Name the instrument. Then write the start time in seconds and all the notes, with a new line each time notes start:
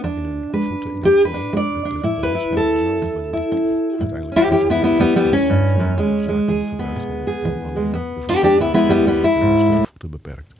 steel-string acoustic guitar
0.04 E2 D4
0.53 G#3 B4
1.03 E2 G4
1.25 B4
1.34 D4
1.53 G#3 D5
1.85 D4
2.03 A2 E4
2.23 B4
2.35 E4
2.52 C#4
2.57 A4
3.02 E2
3.33 E4
3.52 C#4
4.01 A2
4.32 C#4
4.36 E4 G4
4.51 E3 E4 G4
4.70 B3 E4
4.82 G3 B3 E4
5.00 E2 G3 B3
5.16 G3 B3
5.33 C#4
5.50 G2
5.79 F#2
5.98 E2 G#3
6.29 G#3
6.48 E3 G#4
6.79 B3
6.96 B2
7.27 G#4
7.45 E3
7.76 G#3
7.94 E2 B3
8.29 D4 G4
8.43 G#3 D4 G4
8.60 B3 E4
8.74 G#3 B3 E4
8.89 E2 G3 B3
9.07 G3 B3
9.24 E4
9.41 G#2
9.72 A2